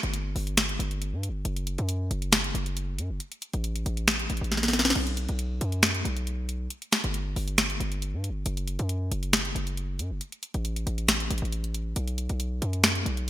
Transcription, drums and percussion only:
0.03 closed hi-hat
0.14 closed hi-hat
0.36 open hi-hat
0.47 closed hi-hat
0.57 finger snap, snare, closed hi-hat
0.69 closed hi-hat
0.80 closed hi-hat
0.91 closed hi-hat
1.02 closed hi-hat
1.23 closed hi-hat
1.45 closed hi-hat
1.56 closed hi-hat
1.67 closed hi-hat
1.78 closed hi-hat
1.89 closed hi-hat
2.11 closed hi-hat
2.22 closed hi-hat
2.32 finger snap, snare, closed hi-hat
2.44 closed hi-hat
2.55 closed hi-hat
2.66 closed hi-hat
2.77 closed hi-hat
2.98 closed hi-hat
3.20 closed hi-hat
3.32 closed hi-hat
3.42 closed hi-hat
3.53 closed hi-hat
3.64 closed hi-hat
3.76 closed hi-hat
3.86 closed hi-hat
3.97 closed hi-hat
4.08 finger snap, snare, closed hi-hat
4.19 closed hi-hat
4.30 closed hi-hat
4.37 closed hi-hat
4.44 closed hi-hat
4.52 snare, closed hi-hat
4.57 snare
4.63 snare, closed hi-hat
4.68 snare
4.73 snare, closed hi-hat
4.79 snare
4.85 snare
4.90 snare
4.95 crash
5.07 closed hi-hat
5.17 closed hi-hat
5.29 closed hi-hat
5.39 closed hi-hat
5.61 closed hi-hat
5.72 closed hi-hat
5.83 finger snap, snare, closed hi-hat
5.95 closed hi-hat
6.05 closed hi-hat
6.17 closed hi-hat
6.27 closed hi-hat
6.49 closed hi-hat
6.70 closed hi-hat
6.82 closed hi-hat
6.92 finger snap, snare, closed hi-hat
7.04 closed hi-hat
7.14 closed hi-hat
7.36 open hi-hat
7.48 closed hi-hat
7.58 finger snap, snare, closed hi-hat
7.70 closed hi-hat
7.81 closed hi-hat
7.92 closed hi-hat
8.02 closed hi-hat
8.24 closed hi-hat
8.46 closed hi-hat
8.57 closed hi-hat
8.68 closed hi-hat
8.79 closed hi-hat
8.89 closed hi-hat
9.12 closed hi-hat
9.23 closed hi-hat
9.33 finger snap, snare, closed hi-hat
9.45 closed hi-hat
9.56 closed hi-hat
9.67 closed hi-hat
9.77 closed hi-hat
9.99 closed hi-hat
10.21 closed hi-hat
10.32 closed hi-hat
10.43 closed hi-hat
10.54 closed hi-hat
10.65 closed hi-hat
10.76 closed hi-hat
10.87 closed hi-hat
10.98 closed hi-hat
11.08 finger snap, snare, closed hi-hat
11.20 closed hi-hat
11.30 closed hi-hat
11.38 closed hi-hat
11.45 closed hi-hat
11.52 closed hi-hat
11.64 closed hi-hat
11.74 closed hi-hat
11.96 closed hi-hat
12.08 closed hi-hat
12.18 closed hi-hat
12.29 closed hi-hat
12.40 closed hi-hat
12.62 closed hi-hat
12.73 closed hi-hat
12.84 finger snap, snare, closed hi-hat
12.95 closed hi-hat
13.06 closed hi-hat
13.17 closed hi-hat

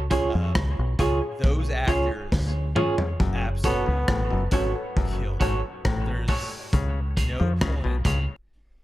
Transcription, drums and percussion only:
0.11 kick, closed hi-hat
0.55 kick, cross-stick
0.99 kick, closed hi-hat
1.44 kick
1.88 kick, closed hi-hat
2.32 kick, snare
2.76 mid tom
2.98 floor tom
3.20 kick
3.64 kick, closed hi-hat
4.08 kick, cross-stick
4.51 kick, closed hi-hat
4.97 kick
5.41 kick, closed hi-hat
5.85 kick, cross-stick
6.28 kick, open hi-hat
6.73 kick, hi-hat pedal
7.17 kick, closed hi-hat
7.61 kick, cross-stick
8.05 kick, closed hi-hat

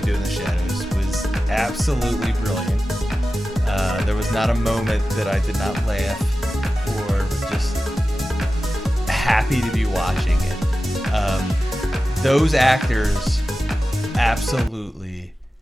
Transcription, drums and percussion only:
0.03 kick, closed hi-hat, shaker
0.14 cross-stick, closed hi-hat, shaker
0.25 open hi-hat, shaker
0.36 closed hi-hat, shaker
0.47 kick, clap, closed hi-hat, shaker
0.58 closed hi-hat, shaker
0.69 open hi-hat, shaker
0.80 cross-stick, closed hi-hat, shaker
0.91 kick, closed hi-hat, shaker
1.02 closed hi-hat, shaker
1.13 open hi-hat, shaker
1.24 cross-stick, closed hi-hat, shaker
1.35 kick, clap, closed hi-hat, shaker
1.46 closed hi-hat
1.57 open hi-hat, shaker
1.69 cross-stick, closed hi-hat, shaker
1.80 kick, closed hi-hat, shaker
1.91 closed hi-hat, shaker
2.02 open hi-hat, shaker
2.13 closed hi-hat, shaker
2.24 kick, clap, closed hi-hat, shaker
2.35 closed hi-hat, shaker
2.46 open hi-hat, shaker
2.57 closed hi-hat, shaker
2.68 kick, closed hi-hat, shaker
2.79 closed hi-hat, shaker
2.90 cross-stick, open hi-hat, shaker
3.01 closed hi-hat, shaker
3.12 kick, clap, closed hi-hat, shaker
3.23 closed hi-hat
3.34 open hi-hat, shaker
3.45 cross-stick, closed hi-hat, shaker
3.56 kick, closed hi-hat, shaker
3.67 cross-stick, closed hi-hat, shaker
3.78 open hi-hat, shaker
3.89 closed hi-hat, shaker
4.00 kick, clap, closed hi-hat, shaker
4.11 closed hi-hat, shaker
4.22 open hi-hat, shaker
4.33 cross-stick, closed hi-hat, shaker
4.44 kick, closed hi-hat, shaker
4.55 closed hi-hat, shaker
4.66 open hi-hat, shaker
4.77 cross-stick, closed hi-hat, shaker
4.88 kick, clap, closed hi-hat, shaker
4.99 closed hi-hat
5.10 open hi-hat, shaker
5.21 cross-stick, closed hi-hat, shaker
5.32 kick, closed hi-hat, ride, shaker
5.43 closed hi-hat, shaker
5.54 open hi-hat, shaker
5.66 closed hi-hat, shaker
5.77 kick, clap, closed hi-hat, ride, shaker
5.88 closed hi-hat, shaker
5.99 open hi-hat, shaker
6.10 closed hi-hat, shaker
6.21 kick, closed hi-hat, ride, shaker
6.32 closed hi-hat, shaker
6.43 cross-stick, open hi-hat, shaker
6.54 closed hi-hat, shaker
6.65 kick, clap, closed hi-hat, ride, shaker
6.76 closed hi-hat
6.87 open hi-hat, shaker
6.98 cross-stick, closed hi-hat, shaker
7.09 kick, closed hi-hat, ride, shaker
7.20 cross-stick, closed hi-hat, shaker
7.31 open hi-hat, shaker
7.42 closed hi-hat, shaker
7.53 kick, clap, closed hi-hat, ride, shaker
7.64 closed hi-hat, shaker
7.75 open hi-hat, shaker
7.86 cross-stick, closed hi-hat, shaker
7.97 kick, closed hi-hat, ride, shaker
8.08 closed hi-hat, shaker
8.19 open hi-hat, shaker
8.30 cross-stick, closed hi-hat, shaker
8.41 kick, clap, closed hi-hat, ride, shaker
8.52 closed hi-hat
8.63 open hi-hat, shaker
8.74 cross-stick, closed hi-hat, shaker
8.85 kick, closed hi-hat, ride, shaker
8.96 closed hi-hat, shaker
9.07 open hi-hat, shaker
9.18 closed hi-hat, shaker
9.29 kick, clap, closed hi-hat, ride, shaker
9.41 closed hi-hat, shaker
9.52 open hi-hat, shaker
9.63 closed hi-hat, shaker
9.74 kick, closed hi-hat, ride, shaker
9.85 closed hi-hat, shaker
9.96 cross-stick, open hi-hat, shaker
10.07 closed hi-hat, shaker
10.18 kick, clap, closed hi-hat, ride, shaker
10.29 closed hi-hat
10.40 open hi-hat, shaker
10.51 cross-stick, closed hi-hat, shaker
10.62 kick, closed hi-hat, ride, shaker
10.73 cross-stick, closed hi-hat, shaker
10.84 open hi-hat, shaker
10.95 closed hi-hat, shaker
11.06 kick, clap, closed hi-hat, ride, shaker
11.17 closed hi-hat, shaker
11.28 open hi-hat, shaker
11.39 cross-stick, closed hi-hat, shaker
11.50 kick, closed hi-hat, ride, shaker
11.61 closed hi-hat, shaker
11.72 open hi-hat, shaker
11.83 cross-stick, closed hi-hat, shaker
11.94 kick, clap, closed hi-hat, ride, shaker
12.05 closed hi-hat, shaker
12.16 open hi-hat, shaker
12.27 cross-stick, closed hi-hat, shaker
12.38 kick, closed hi-hat, crash, ride, shaker
12.49 closed hi-hat, shaker
12.60 open hi-hat, shaker
12.71 closed hi-hat, shaker
12.82 kick, clap, closed hi-hat, ride, shaker
12.94 closed hi-hat, shaker
13.04 open hi-hat, shaker
13.16 closed hi-hat, shaker
13.27 kick, closed hi-hat, ride, shaker
13.38 closed hi-hat, shaker
13.49 cross-stick, open hi-hat, shaker
13.60 closed hi-hat, shaker
13.71 kick, clap, closed hi-hat, ride, shaker
13.82 closed hi-hat
13.93 open hi-hat, shaker
14.04 cross-stick, closed hi-hat, shaker
14.15 kick, closed hi-hat, ride, shaker
14.26 cross-stick, closed hi-hat, shaker
14.37 open hi-hat, shaker
14.48 closed hi-hat, shaker
14.59 kick, clap, closed hi-hat, ride, shaker

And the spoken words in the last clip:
Do in the Shadows was absolutely brilliant. Uh, there was not a moment that I did not laugh or was just happy to be watching it. Um, those actors absolutely